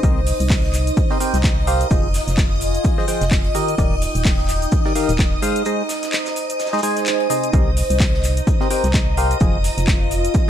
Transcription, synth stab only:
0.03 C4 G4 A#4 C5 D#5
1.11 C4 G4 A#4 C5 D#5
1.20 C4 G4 A#4 C5 G5
1.67 G4 A#4 C5 F5
1.91 F3 F4 G#4 C5 D#5
2.98 F3 F4 G#4 C5 D#5
3.08 F3 F4 G#4 C5 G5
3.55 D#3 D#4 G4 A#4 D#5
3.78 D#3 D#4 G4 A#4 D5
4.85 D#3 D#4 G4 A#4 D5
4.95 D#3 D#4 G4 A#4 F5
5.42 G#3 D#4 G#4 C5 F5
5.66 G#3 D#4 G#4 C5 D#5
6.73 G#3 D#4 G#4 C5 D#5
6.83 G#3 D#4 G#4 C5 G#5
7.30 C3 D#4 G#4 C5 D#5
7.53 C4 G4 A#4 C5 D#5
8.61 C4 G4 A#4 C5 D#5
8.71 C4 G4 A#4 C5 G5
9.17 G4 A#4 C5 F5
9.41 F3 F4 G#4 C5 D#5

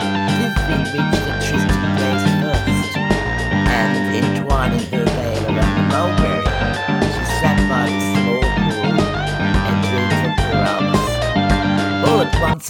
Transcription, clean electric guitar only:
0.01 muted clean electric guitar stroke
0.15 muted clean electric guitar stroke
0.28 D3 G3 A#3 D4
0.71 D#3 G3 A#3 D#4
0.84 muted clean electric guitar stroke
0.98 D#3 G3 A#3 D#4
1.54 D#3 G3 A#3 D#4
1.83 D#3 G3 A#3 D#4
1.98 muted clean electric guitar stroke
2.11 muted clean electric guitar stroke
2.26 D#3 G3 A#3 D#4
2.67 D3 G3 A#3 D4
2.82 muted clean electric guitar stroke
2.96 D3 G3 A#3 D4
3.51 D3 G3 A#3 D4
3.80 D3 G3 A#3 D4
3.94 muted clean electric guitar stroke
4.08 muted clean electric guitar stroke
4.23 D3 G3 A#3 D4
4.64 D#3 G3 A#3 D#4
4.78 muted clean electric guitar stroke
4.93 D#3 G3 A#3 D#4
5.48 D#3 G3 A#3 D#4
5.77 D#3 G3 A#3 D#4
5.92 muted clean electric guitar stroke
6.04 muted clean electric guitar stroke
6.18 D#3 G3 A#3 D#4
6.61 D3 G3 A#3 D4
6.74 muted clean electric guitar stroke
6.88 D3 G3 A#3 D4
7.44 D3 G3 A#3 D4
7.72 D3 G3 A#3 D4
7.87 muted clean electric guitar stroke
8.02 muted clean electric guitar stroke
8.15 D3 G3 A#3 D4
8.57 D#3 G3 A#3 D#4
8.70 muted clean electric guitar stroke
8.83 D#3 G3 A#3 D#4
9.40 D#3 G3 A#3 D#4
9.68 D#3 G3 A#3 D#4
9.83 muted clean electric guitar stroke
9.96 muted clean electric guitar stroke
10.11 D#3 G3 A#3 D#4
10.52 D3 G3 A#3 D4
10.66 muted clean electric guitar stroke
10.80 D3 G3 A#3 D4
11.36 D3 G3 A#3 D4
11.64 D3 G3 A#3 D4
11.78 muted clean electric guitar stroke
11.92 muted clean electric guitar stroke
12.06 D3 G3 A#3 D4
12.47 D#3 G3 A#3 D#4

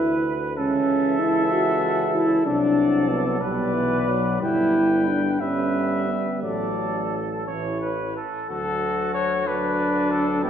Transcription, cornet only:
Already playing: E5
0.57 E5
2.46 D5
3.40 D5
4.42 G5
5.40 E5
6.43 D5
7.47 C#5
8.50 A4
9.14 C#5
9.48 B4
10.11 A4
10.43 G4

